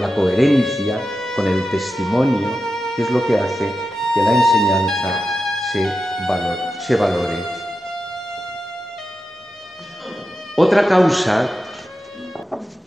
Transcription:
0.04 C#5
0.99 B4
1.93 A#4
3.94 A#5
4.88 G#5
5.84 F#5
6.80 F5
7.84 F5
8.98 D#5
11.86 C#5

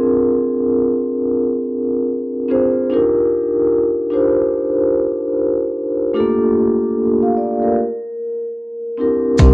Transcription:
Already playing: C4 D4 F4 G#4 A#4
2.48 C4 D4 F4 G#4 C5
2.90 D4 D#4 F4 G4 A#4
4.10 D4 D#4 F4 G4 C5
6.14 A3 D4 F4 G4 A4
6.20 A#3
7.23 F5
7.37 D5
7.63 A#4
8.97 C4 D4 E4 G4 A#4
9.37 C2 C4 D4 D#4 G4, kick, closed hi-hat, maracas
9.42 A#4

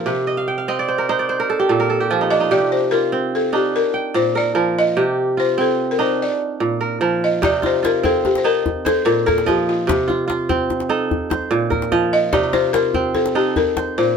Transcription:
Already playing: A#2 F3 D4 D#4 A#4
0.06 C3 G4
0.27 D#5
0.37 F5
0.48 G5
0.58 F5
0.68 C4 D#5
0.79 D5
0.88 C5
0.98 A#4
1.09 D#4 C5
1.19 D5
1.29 C5
1.40 A#4
1.50 A4
1.60 G4
1.69 A#2 A4
1.80 A#4
1.90 A4
2.00 G4
2.10 F3 F4
2.21 D#4
2.31 D4 D#5
2.40 D#4
2.51 C3 G4 D5
2.72 C5
2.91 F4 A#4
3.12 C4
3.35 A4
3.53 D4 D#4 G4
3.76 A#4
3.94 G5
4.14 A#2 C5
4.35 A#4 D5
4.55 F3 A#4
4.79 D#5
4.97 C3 G4
5.37 F4 C5
5.58 C4 A4
5.91 A#4
5.99 D4 D#4 C5
6.22 D5
6.60 A#2
6.81 A#4
7.01 F3 A#4
7.24 D#5
7.42 C3 D#4 D5, djembe slap, djembe bass
7.54 djembe slap
7.62 F4 C5, djembe slap, djembe tone
7.83 F4 A#4, djembe slap
8.03 C4 A4, djembe bass
8.25 G4, djembe tone
8.35 C5, djembe slap
8.44 D#4 A#4 A5, djembe slap
8.66 djembe bass
8.85 A4 C5, djembe slap, djembe tone
8.97 djembe slap
9.05 A#2 A#4
9.26 A4 A#4, djembe slap, djembe bass
9.38 djembe slap
9.46 F3 G4 D#5, djembe tone
9.59 djembe slap
9.69 F4
9.87 C3 G4, djembe slap, djembe bass
10.00 djembe slap
10.08 F4, djembe slap, djembe tone
10.28 F4, djembe slap
10.49 C4, djembe bass
10.70 djembe tone
10.80 djembe slap
10.89 D#4 A4, djembe slap
11.11 djembe bass
11.30 C5, djembe slap, djembe tone
11.42 djembe slap
11.51 A#2
11.70 A#4, djembe slap, djembe bass
11.82 djembe slap
11.92 F3 D#5, djembe tone
12.03 djembe slap
12.13 D#5
12.33 C3 D#4 D5, djembe slap, djembe bass
12.44 djembe slap
12.53 F4 C5, djembe slap, djembe tone
12.73 F4 A#4, djembe slap
12.94 C4, djembe bass
13.15 A4, djembe tone
13.26 djembe slap
13.35 D#4 G4 A4
13.56 A#4, djembe bass
13.77 C5, djembe slap, djembe tone
13.88 djembe slap
13.98 A#2 C5

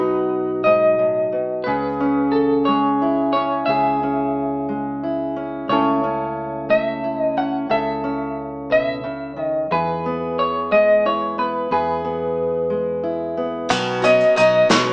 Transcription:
Already playing: B1 B2 F#3 F#4 B4
0.00 D#4
0.64 G#2 D#5
0.99 A2
1.32 B2
1.64 C#2 C#3 G#4 B4
2.00 C#4
2.32 A4
2.65 G#3 C#5
3.02 E4
3.33 C#4 C#5
3.66 C#2 C#3 G#4 E5
4.03 C#4
4.69 G#3
5.03 E4
5.36 C#4
5.69 C#2 C#3 A3 C#4 E4 A4 C#5
6.04 C#4
6.69 A3 E5
7.04 E4
7.18 D#5
7.37 C#4 F#5
7.69 C#2 C#3 A4 E5
8.04 C#4
8.70 B2 E5
9.04 C#3
9.36 D#3
9.41 D#5
9.71 E2 E3 G#4 B4
10.06 B3
10.39 C#5
10.71 G#3 D#5
11.05 E4 C#5
11.38 B3 B4
11.71 E2 E3 G#4 B4
12.05 B3
12.70 G#3
13.03 E4
13.37 B3
13.69 B1 B2 D#3 F#3 B3 C#4 F#4, kick, closed hi-hat, shaker
14.02 F#3 B3 C#4 F#4 D#5, closed hi-hat
14.20 shaker
14.36 B1 F#3 B3 C#4 D#4 F#4 D#5, closed hi-hat
14.69 B1 B2 D#3 F#3 B3 C#4 F#4 B4 C#5, snare, closed hi-hat, shaker

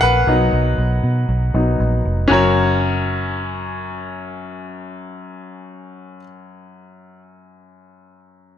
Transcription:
Already playing: F#3 A#3 C#4 F#4 G#4 A#4 C#5 F5
0.00 A#1 B4 F#5
0.27 B1 F#3 B3 D#4
0.53 B1
0.78 B1
1.03 B2
1.29 B1
1.54 B1 F#3 B3 D#4
1.80 A#1
2.05 F1
2.28 F#1 F#2 C#4 F#4 A#4
2.33 C#5

